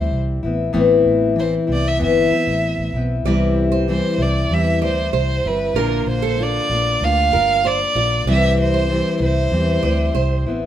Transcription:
Already playing: G3 C4 E4 C5
0.12 C2
0.43 A1 B3 C4 E4
0.73 A1 A2 E3 B3 C4 E4
1.06 A1
1.36 E3 C4 E4
1.40 C5
1.67 C2 B3 C4 E4
1.73 D5
1.88 E5
1.99 G1 E3 B3 C4 E4
2.03 E5
2.31 B3 C4 E4, muted fingered electric bass stroke
2.47 A1
2.78 A1
2.94 B1 B3 C4 E4
3.24 C2 C3 E3 G3 C4 E4 D5
3.72 C5
3.88 E3 G3 C4 E4 C5
4.18 C2 G3 C4 E4
4.22 D5
4.50 E2 E3 G3 C4 E5
4.54 E4
4.82 D2 G3 C4 E4 C5 D5
5.13 C2 C5
5.17 C5
5.44 G1 C4 E4 B4
5.49 G3
5.74 A#1 A#2 D3 A#3 D4 F4 A#4
5.79 A#4
6.06 A#1 C5
6.22 A4
6.39 D3 A#3 D4 F4
6.43 D5
6.69 A#1 A#3 D4 F4
7.01 D2 D3 A#3 D4 F5
7.05 F4
7.32 G1 D4 F4 A#4
7.37 A#3
7.65 C5 D5
7.95 A#1 A#3 D4 F4 D5
8.26 C2 C3 E3 G3 C4 D5
8.30 E4 E5
8.61 C5
8.74 C5
8.89 E3 G3 C4 E4
9.20 C2 C4 E4 C5
9.24 G3
9.51 E2 E3 G3 C4 E4
9.83 D2 G3 C4 E4 D5
10.15 C2 C5
10.45 A1 B3 C4 E4

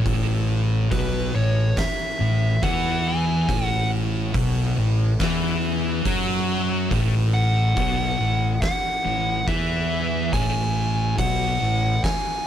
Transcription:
0.06 A1 A2, kick, open hi-hat
0.91 B1 B2 B4, kick, open hi-hat
1.35 A1 A2 C#5
1.77 E5, kick, snare, open hi-hat
2.20 A1 A2
2.63 E2 E3 F#5, kick, open hi-hat
3.07 G#5
3.49 A1 A2, kick, open hi-hat
3.66 F#5
4.34 B1 B2, kick, open hi-hat
4.78 A1 A2
5.20 E2 E3, kick, snare, open hi-hat
6.05 F#2 F#3, kick, open hi-hat
6.91 A1 A2, kick, open hi-hat
7.34 F#5
7.77 B1 B2, kick, open hi-hat
8.20 A1 A2
8.62 F#5, kick, snare, open hi-hat
9.05 A1 A2
9.47 E2 E3 E5, kick, open hi-hat
10.33 A1 A2 G#5, kick, open hi-hat
11.18 B1 B2 F#5, kick, open hi-hat
11.61 A1 A2
12.04 G#5, kick, snare, open hi-hat

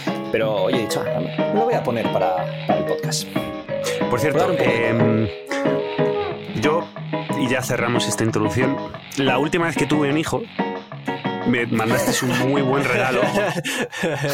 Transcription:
Already playing: C#2 G#5
0.07 E4 G#4 C#5, bombo rim, high conga, short guiro
0.24 short guiro
0.40 C#2, high conga, low conga, long guiro
0.57 E2 C#5
0.73 C#2 E4 G#4 C#5, bombo low, bombo rim, high conga, short guiro
0.90 B4, bombo rim, short guiro
1.06 D#2 D#5, bombo low, cowbell, high conga, long guiro
1.38 D#4 G4 A#4 D#5, bombo rim, cowbell, high conga, short guiro
1.56 G5, short guiro
1.71 D#2 A#5, cowbell, high conga, low conga, long guiro
1.88 G2
2.04 D#2 D#4 G4 A#4 D#5, bombo low, bombo rim, cowbell, high conga, low timbale, short guiro
2.21 C#5, short guiro
2.37 D#2, bombo low, cowbell, high conga, long guiro
2.70 D#4 G4 C#5 D#5, bombo rim, cowbell, high conga, short guiro
2.87 A#4, short guiro
3.03 D#2, cowbell, high conga, low conga, long guiro
3.20 G2
3.35 A#1 D#4 G4 C#5, bombo low, bombo rim, cowbell, high conga, low timbale, short guiro
3.53 short guiro
3.68 G#1 C#5, bombo low, cowbell, high conga, long guiro
3.85 B4
4.01 D#4 G#4 B4, bombo rim, cowbell, high conga, short guiro
4.18 C#5, short guiro
4.34 G#1 B4, cowbell, high conga, low conga, long guiro
4.50 B1 C#5
4.66 G#1 D#4 G#4 B4, bombo low, bombo rim, cowbell, high conga, short guiro
4.83 D#5, bombo rim, short guiro
4.99 G#1 D#4 G#4 B4 D#5, bombo low, low conga, high timbale, long guiro
5.49 C#4
5.65 G#1 D#4 G#4 B4 D#5, bombo low, low conga, high timbale, long guiro
5.82 D#4
5.98 G#1 D#4 G#4 B4 D#5, bombo low, low conga, high timbale, long guiro
6.15 G#4
6.31 G#1, bombo low, bombo rim, long guiro
6.48 high conga
6.63 D#4 G#4 B4, bombo rim, high conga, short guiro
6.80 bombo rim, short guiro
6.96 D#2, bombo rim, long guiro
7.13 D#4 G#4 B4
7.29 B1 D#4 G#4 B4, bombo low, bombo rim, high conga, short guiro
7.46 bombo rim, short guiro
7.62 G#1, bombo low, bombo rim, long guiro
7.79 high conga
7.95 D#4 G#4 B4, bombo rim, high conga, short guiro
8.12 bombo rim, short guiro
8.28 D#2, bombo rim, long guiro
8.45 D#4 G#4 B4
8.61 G#1 D#4 G#4 B4, bombo low, bombo rim, high conga, short guiro
8.78 bombo rim, short guiro
8.94 F#1, bombo low, bombo rim, long guiro
9.26 C#4 F#4 A#4, bombo rim, high conga, short guiro
9.43 bombo rim, short guiro
9.60 C#2, bombo rim, long guiro
9.76 C#4 F#4 A#4
9.93 A#1 C#4 F#4 C#5, bombo low, bombo rim, high conga, short guiro
10.10 bombo rim, short guiro
10.26 F#1, bombo low, bombo rim, long guiro
10.59 C#4 F#4 A#4, bombo rim, high conga, short guiro
10.75 bombo rim, short guiro
10.92 C#2, bombo rim, long guiro
11.08 C#4 F#4 A#4
11.24 A#1 C#4 F#4 A#4, bombo low, bombo rim, high conga, short guiro
11.41 bombo rim, short guiro
11.58 B1, bombo low, bombo rim, high timbale, long guiro
11.74 high conga
11.90 D#4 F#4 B4, bombo rim, high conga, high timbale, short guiro
12.07 bombo rim, high timbale, short guiro
12.23 F#2, bombo rim, high timbale, long guiro
12.40 D#4 F#4 B4
12.56 D#2 D#4 F#4 C#5, bombo low, bombo rim, high conga, high timbale, low timbale, short guiro
12.73 bombo rim, high timbale, short guiro
12.89 B1, bombo low, bombo rim, high timbale, long guiro
13.22 D#4 F#4 B4, bombo rim, high conga, high timbale, short guiro
13.39 bombo rim, high timbale, short guiro

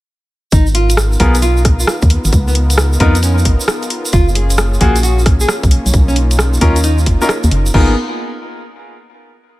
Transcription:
0.52 G#1 B3 D#4 F4 A#4, kick, closed hi-hat, shaker
0.67 shaker
0.75 F4, open hi-hat
0.90 closed hi-hat, shaker
0.97 cross-stick, shaker
1.12 shaker
1.20 B1 B3 F4 G#4 A#4, kick, open hi-hat
1.35 closed hi-hat, shaker
1.42 F4, closed hi-hat, shaker
1.57 shaker
1.65 kick, cross-stick, open hi-hat
1.80 F4, shaker
1.87 cross-stick, shaker
2.02 D#2, kick, closed hi-hat, shaker
2.10 open hi-hat
2.25 G#1, closed hi-hat, shaker
2.32 C#2 D#4 F4 A#4, kick, closed hi-hat, shaker
2.48 B3, shaker
2.55 open hi-hat
2.70 closed hi-hat, shaker
2.78 cross-stick, shaker
2.93 shaker
3.00 F2 B3 D#4 F4 A#4, kick, open hi-hat
3.15 closed hi-hat, shaker
3.23 C#4, closed hi-hat, shaker
3.38 shaker
3.45 G#1, kick, open hi-hat
3.60 shaker
3.68 cross-stick, open hi-hat, shaker
3.83 closed hi-hat, shaker
3.90 open hi-hat
4.05 closed hi-hat, shaker
4.12 F#1 A#3 C#4 F4 G#4, kick, closed hi-hat, shaker
4.28 shaker
4.35 G#4, open hi-hat
4.50 closed hi-hat, shaker
4.58 cross-stick, shaker
4.74 shaker
4.81 A#1 A#3 F4 F#4 G#4, kick, open hi-hat
4.96 closed hi-hat, shaker
5.03 F#4, closed hi-hat, shaker
5.18 shaker
5.26 kick, cross-stick, open hi-hat
5.40 G#4, shaker
5.48 cross-stick, shaker
5.63 B1, kick, closed hi-hat, shaker
5.71 D#4 F4, open hi-hat
5.86 B1, closed hi-hat, shaker
5.93 B1, kick, closed hi-hat, shaker
6.08 C#4, shaker
6.16 open hi-hat
6.31 closed hi-hat, shaker
6.39 cross-stick, shaker
6.54 shaker
6.61 D#2 C#4 D#4 F4 A#4, kick, open hi-hat
6.76 closed hi-hat, shaker
6.83 D#4, closed hi-hat, shaker
6.98 shaker
7.06 F#1, kick, open hi-hat
7.21 C#4 D#4 F4 A#4, shaker
7.29 cross-stick, open hi-hat, shaker
7.44 D#2, closed hi-hat, shaker
7.51 F#1, open hi-hat
7.66 closed hi-hat, shaker
7.74 G#1 A#3 B3 D#4 F4 G#4 A#4, kick, crash

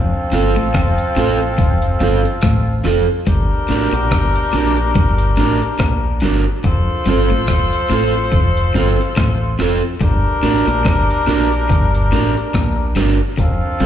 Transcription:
Already playing: F1 C4 F4 A4
0.32 G1 G2 C4 F4 A4, closed hi-hat
0.56 A1 A2, closed hi-hat
0.74 F1 F2, kick, cross-stick, closed hi-hat
0.98 closed hi-hat
1.16 A1 A2 C4 F4 A4, closed hi-hat
1.40 closed hi-hat
1.58 F1 F2, kick, closed hi-hat
1.82 closed hi-hat
2.00 G1 G2 C4 F4 A4, closed hi-hat
2.25 closed hi-hat
2.41 A1 A2, kick, cross-stick, closed hi-hat
2.84 F1 F2 C4 F4 A4, cross-stick, open hi-hat
3.27 G1 G2 D4 G4 A#4, kick, closed hi-hat
3.68 A1 A2 D4 G4 A#4, closed hi-hat
3.93 A#1 A#2, closed hi-hat
4.11 G1 G2, kick, cross-stick, closed hi-hat
4.36 closed hi-hat
4.53 A#1 A#2 D4 G4 A#4, closed hi-hat
4.77 closed hi-hat
4.95 G1 G2, kick, closed hi-hat
5.18 closed hi-hat
5.37 A1 A2 D4 G4 A#4, closed hi-hat
5.62 closed hi-hat
5.79 A#1 A#2, kick, cross-stick, closed hi-hat
6.20 G1 G2 D4 G4 A#4, open hi-hat
6.64 F1 F2 F4 A4 C5, kick, closed hi-hat
7.05 G1 G2 C4 F4 A4, closed hi-hat
7.29 A1 A2, closed hi-hat
7.47 F1 F2, kick, cross-stick, closed hi-hat
7.73 closed hi-hat
7.90 A1 A2 C4 F4 A4, closed hi-hat
8.14 closed hi-hat
8.32 F1 F2, kick, closed hi-hat
8.57 closed hi-hat
8.74 G1 G2 C4 F4 A4, closed hi-hat
9.01 closed hi-hat
9.16 A1 A2, kick, cross-stick, closed hi-hat
9.59 F1 F2 C4 F4 A4, cross-stick, open hi-hat
10.01 G1 G2 D4 G4 A#4, kick, closed hi-hat
10.43 A1 A2 D4 G4 A#4, closed hi-hat
10.67 A#1 A#2, closed hi-hat
10.85 G1 G2, kick, cross-stick, closed hi-hat
11.11 closed hi-hat
11.27 A#1 A#2 D4 G4 A#4, closed hi-hat
11.52 closed hi-hat
11.69 G1 G2, kick, closed hi-hat
11.95 closed hi-hat
12.12 A1 A2 D4 G4 A#4, closed hi-hat
12.37 closed hi-hat
12.54 A#1 A#2, kick, cross-stick, closed hi-hat
12.96 G1 G2 D4 G4 A#4, cross-stick, open hi-hat
13.37 F1 F2 C4 F4 A4, kick, closed hi-hat
13.80 G1 G2 C4 F4 A4, closed hi-hat

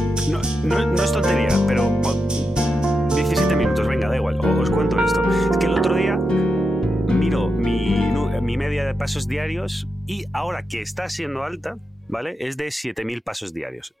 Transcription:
Already playing: G1 G3 A#3 F4 A4
0.17 shaker
0.43 D2 D3, shaker
0.70 A#3 F4 A4 A#4, shaker
0.97 D5, shaker
1.23 A#3 F4 A4 C5, shaker
1.50 G1 G3, shaker
1.76 A#3 F4 A4, shaker
2.03 shaker
2.30 shaker
2.56 D2 D3 A#3 F4 A4, shaker
2.83 F4, shaker
3.10 A4, shaker
3.36 F#3 C4 D5, shaker
3.63 D2 D3 C5
4.42 F#3 C4 D#4 A#4
4.69 A1 A2 A4
4.98 A#4
5.23 F#3 C4 D#4 G4
5.50 F#3 C4 D#4 F4
5.75 D2 D3 F#3 C4 D#4 F#4
6.29 F#3 C4 D#4
6.56 F#3 C4 D#4
6.83 A1 A2
7.09 F#3 C4 D#4
7.63 A#3 F4 A4
7.86 G1 G3
7.91 A#3
7.96 F4
8.00 A4

